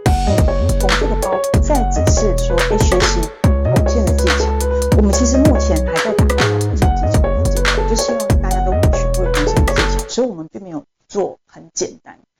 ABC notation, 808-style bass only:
X:1
M:4/4
L:1/16
Q:1/4=142
K:F#dor
V:1 name="808-style bass" clef=bass
F,,,2 A,, F,,,2 F,, F,,,4- F,,, z3 F,,,2- | F,,,2 F,, E,,,6- E,,, F,,,2 F,,,2 z2 | C,,2 C, C,,3 C,,8 C,,2- | C,,3 C,,3 B,,, z3 C,,2 G,,3 B,,, |
F,,,2 A,, F,,,2 F,, F,,,4- F,,, z3 F,,,2- | F,,,2 F,, E,,,6- E,,, F,,,2 F,,,2 z2 |]